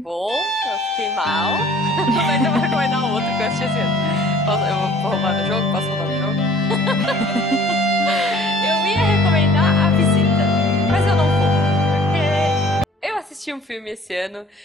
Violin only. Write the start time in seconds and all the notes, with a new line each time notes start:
0.30 A5
0.62 G5
1.26 A5
1.58 A#5
2.23 G5
2.55 G5
3.19 F5
3.66 E5
4.16 F5
4.48 G5
5.11 D5
5.75 D5
6.09 D5
6.41 E5
7.03 F5
8.33 A5
8.98 E5
9.59 E5
9.93 E5
10.25 F5
10.88 G5
12.18 G5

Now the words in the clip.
bom, eu fiquei mal. Mas eu vou recomendar outro que eu assisti esse ano. Posso, eu vou- roubar no jogo? Posso roubar no jogo? eu ia recomendar A Visita, mas eu não vou, porque eu assisti um filme esse ano